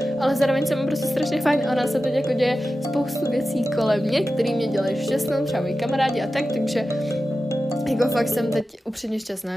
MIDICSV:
0, 0, Header, 1, 3, 480
1, 0, Start_track
1, 0, Key_signature, -1, "minor"
1, 0, Tempo, 405405
1, 493, Time_signature, 4, 2, 24, 8
1, 10188, End_track
2, 0, Start_track
2, 0, Title_t, "Kalimba"
2, 0, Program_c, 0, 108
2, 11, Note_on_c, 0, 72, 89
2, 463, Note_off_c, 0, 72, 0
2, 494, Note_on_c, 0, 74, 93
2, 700, Note_off_c, 0, 74, 0
2, 731, Note_on_c, 0, 72, 87
2, 1183, Note_off_c, 0, 72, 0
2, 1212, Note_on_c, 0, 72, 84
2, 1419, Note_off_c, 0, 72, 0
2, 1454, Note_on_c, 0, 77, 90
2, 1792, Note_off_c, 0, 77, 0
2, 1814, Note_on_c, 0, 74, 81
2, 1917, Note_off_c, 0, 74, 0
2, 1935, Note_on_c, 0, 72, 73
2, 2141, Note_off_c, 0, 72, 0
2, 2174, Note_on_c, 0, 69, 83
2, 2380, Note_off_c, 0, 69, 0
2, 2414, Note_on_c, 0, 74, 89
2, 2620, Note_off_c, 0, 74, 0
2, 2655, Note_on_c, 0, 72, 89
2, 3105, Note_off_c, 0, 72, 0
2, 3133, Note_on_c, 0, 72, 77
2, 3339, Note_off_c, 0, 72, 0
2, 3371, Note_on_c, 0, 77, 93
2, 3710, Note_off_c, 0, 77, 0
2, 3734, Note_on_c, 0, 74, 79
2, 3837, Note_off_c, 0, 74, 0
2, 3853, Note_on_c, 0, 72, 85
2, 4304, Note_off_c, 0, 72, 0
2, 4333, Note_on_c, 0, 74, 92
2, 4540, Note_off_c, 0, 74, 0
2, 4574, Note_on_c, 0, 72, 76
2, 5024, Note_off_c, 0, 72, 0
2, 5052, Note_on_c, 0, 72, 90
2, 5259, Note_off_c, 0, 72, 0
2, 5294, Note_on_c, 0, 77, 89
2, 5632, Note_off_c, 0, 77, 0
2, 5654, Note_on_c, 0, 74, 71
2, 5757, Note_off_c, 0, 74, 0
2, 5773, Note_on_c, 0, 72, 77
2, 5979, Note_off_c, 0, 72, 0
2, 6014, Note_on_c, 0, 69, 83
2, 6220, Note_off_c, 0, 69, 0
2, 6253, Note_on_c, 0, 74, 85
2, 6460, Note_off_c, 0, 74, 0
2, 6495, Note_on_c, 0, 72, 84
2, 6945, Note_off_c, 0, 72, 0
2, 6972, Note_on_c, 0, 72, 77
2, 7179, Note_off_c, 0, 72, 0
2, 7212, Note_on_c, 0, 77, 103
2, 7550, Note_off_c, 0, 77, 0
2, 7571, Note_on_c, 0, 74, 83
2, 7675, Note_off_c, 0, 74, 0
2, 7693, Note_on_c, 0, 72, 86
2, 8144, Note_off_c, 0, 72, 0
2, 8174, Note_on_c, 0, 74, 94
2, 8380, Note_off_c, 0, 74, 0
2, 8415, Note_on_c, 0, 72, 89
2, 8865, Note_off_c, 0, 72, 0
2, 8893, Note_on_c, 0, 72, 85
2, 9100, Note_off_c, 0, 72, 0
2, 9133, Note_on_c, 0, 77, 90
2, 9471, Note_off_c, 0, 77, 0
2, 9495, Note_on_c, 0, 74, 81
2, 9597, Note_off_c, 0, 74, 0
2, 9612, Note_on_c, 0, 72, 77
2, 9819, Note_off_c, 0, 72, 0
2, 9851, Note_on_c, 0, 69, 84
2, 10058, Note_off_c, 0, 69, 0
2, 10092, Note_on_c, 0, 74, 89
2, 10188, Note_off_c, 0, 74, 0
2, 10188, End_track
3, 0, Start_track
3, 0, Title_t, "Tine electric piano"
3, 0, Program_c, 1, 4
3, 0, Control_c, 1, 64, 127
3, 0, Note_on_c, 1, 50, 88
3, 0, Note_on_c, 1, 53, 74
3, 0, Note_on_c, 1, 57, 80
3, 0, Note_on_c, 1, 60, 75
3, 0, Note_on_c, 1, 62, 74
3, 12, Note_off_c, 1, 57, 0
3, 12, Note_on_c, 1, 57, 93
3, 253, Note_off_c, 1, 53, 0
3, 253, Note_on_c, 1, 53, 75
3, 489, Note_off_c, 1, 50, 0
3, 489, Note_on_c, 1, 50, 93
3, 718, Note_off_c, 1, 53, 0
3, 732, Note_on_c, 1, 53, 74
3, 734, Note_off_c, 1, 62, 0
3, 957, Note_off_c, 1, 57, 0
3, 971, Note_on_c, 1, 57, 86
3, 972, Note_off_c, 1, 60, 0
3, 1209, Note_on_c, 1, 60, 97
3, 1449, Note_on_c, 1, 62, 84
3, 1682, Note_off_c, 1, 60, 0
3, 1690, Note_off_c, 1, 50, 0
3, 1696, Note_on_c, 1, 60, 78
3, 1918, Note_off_c, 1, 57, 0
3, 1932, Note_off_c, 1, 53, 0
3, 1933, Note_on_c, 1, 57, 101
3, 2173, Note_on_c, 1, 53, 72
3, 2411, Note_off_c, 1, 62, 0
3, 2412, Note_off_c, 1, 57, 0
3, 2412, Note_on_c, 1, 50, 92
3, 2413, Note_off_c, 1, 53, 0
3, 2414, Note_off_c, 1, 60, 0
3, 2428, Control_c, 1, 64, 0
3, 2650, Control_c, 1, 64, 127
3, 2653, Note_on_c, 1, 53, 78
3, 2896, Note_on_c, 1, 57, 90
3, 3136, Note_on_c, 1, 60, 98
3, 3370, Note_on_c, 1, 62, 89
3, 3604, Note_off_c, 1, 60, 0
3, 3612, Note_off_c, 1, 50, 0
3, 3618, Note_on_c, 1, 60, 83
3, 3842, Note_off_c, 1, 57, 0
3, 3853, Note_off_c, 1, 53, 0
3, 3856, Note_on_c, 1, 57, 95
3, 4095, Note_on_c, 1, 53, 72
3, 4335, Note_on_c, 1, 50, 91
3, 4562, Note_off_c, 1, 53, 0
3, 4571, Note_off_c, 1, 62, 0
3, 4576, Note_on_c, 1, 53, 75
3, 4805, Note_off_c, 1, 57, 0
3, 4815, Note_off_c, 1, 60, 0
3, 4819, Note_on_c, 1, 57, 77
3, 5056, Note_on_c, 1, 60, 105
3, 5296, Note_on_c, 1, 62, 85
3, 5522, Note_off_c, 1, 60, 0
3, 5533, Note_off_c, 1, 50, 0
3, 5536, Note_on_c, 1, 60, 77
3, 5760, Note_off_c, 1, 57, 0
3, 5774, Note_off_c, 1, 53, 0
3, 5774, Note_on_c, 1, 57, 86
3, 6011, Note_on_c, 1, 53, 72
3, 6252, Note_off_c, 1, 53, 0
3, 6253, Note_off_c, 1, 57, 0
3, 6253, Note_on_c, 1, 50, 87
3, 6254, Note_off_c, 1, 60, 0
3, 6254, Note_off_c, 1, 62, 0
3, 6265, Control_c, 1, 64, 0
3, 6486, Control_c, 1, 64, 127
3, 6492, Note_on_c, 1, 53, 77
3, 6737, Note_on_c, 1, 57, 80
3, 6974, Note_on_c, 1, 60, 103
3, 7216, Note_on_c, 1, 62, 78
3, 7436, Note_off_c, 1, 60, 0
3, 7450, Note_on_c, 1, 60, 77
3, 7453, Note_off_c, 1, 50, 0
3, 7678, Note_off_c, 1, 57, 0
3, 7692, Note_off_c, 1, 53, 0
3, 7692, Note_on_c, 1, 57, 94
3, 7932, Note_on_c, 1, 53, 76
3, 8167, Note_on_c, 1, 50, 96
3, 8399, Note_off_c, 1, 53, 0
3, 8413, Note_on_c, 1, 53, 73
3, 8414, Note_off_c, 1, 62, 0
3, 8637, Note_off_c, 1, 57, 0
3, 8651, Note_off_c, 1, 60, 0
3, 8651, Note_on_c, 1, 57, 89
3, 8892, Note_on_c, 1, 60, 96
3, 9131, Note_on_c, 1, 62, 87
3, 9359, Note_off_c, 1, 60, 0
3, 9370, Note_off_c, 1, 50, 0
3, 9374, Note_on_c, 1, 60, 81
3, 9601, Note_off_c, 1, 57, 0
3, 9613, Note_off_c, 1, 53, 0
3, 9615, Note_on_c, 1, 57, 103
3, 9853, Note_on_c, 1, 53, 72
3, 10091, Note_off_c, 1, 62, 0
3, 10092, Note_on_c, 1, 50, 94
3, 10093, Note_off_c, 1, 53, 0
3, 10093, Note_off_c, 1, 60, 0
3, 10094, Note_off_c, 1, 57, 0
3, 10106, Control_c, 1, 64, 0
3, 10188, Note_off_c, 1, 50, 0
3, 10188, End_track
0, 0, End_of_file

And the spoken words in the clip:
Ale zároveň se mám prostě strašně fajn. Ona se teď jako děje spoustu věcí kolem mě, které mě dělají šťastnou, třeba moji kamarádi a tak, takže jako fakt jsem teď upřímně šťastná.